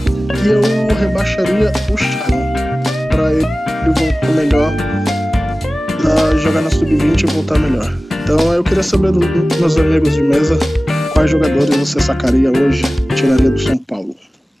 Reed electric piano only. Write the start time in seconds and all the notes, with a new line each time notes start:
0.06 A#3 C4 D#4 G4
2.28 A#3 C4 D#4 G4
4.22 A#3 D4 D#4 G4
4.50 A#3 D4 F4 A4
6.71 A#3 D4 F4 G4
8.93 A#3 D4 F4 G4
11.15 F#3 A3 C4 F4
12.55 A3 C4 F4 A4
13.38 A#3 D4 F4 A4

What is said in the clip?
e eu rebaixaria o Shalom para ele voltar melhor da jogar na sub-20 e voltar melhor. Então eu queria saber dos meus amigos de mesa quais jogadores você sacaria hoje, tiraria do São Paulo.